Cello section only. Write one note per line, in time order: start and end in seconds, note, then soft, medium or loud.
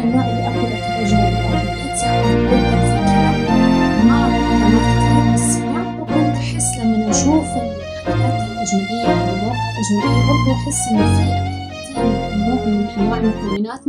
0.06 1.98 F3 medium
1.99 2.23 F3 medium
2.23 2.48 A#3 medium
2.48 2.56 G3 medium
2.72 2.80 F3 medium
2.97 3.46 G3 medium
3.47 3.98 A3 medium
3.99 5.79 A#3 medium
6.08 6.50 A#2 soft
7.08 7.49 F2 soft
8.07 8.47 A2 medium
9.05 9.45 A2 soft
10.01 10.41 A#2 medium
10.97 11.38 F#2 soft
11.96 12.39 F2 soft
12.98 13.40 F2 soft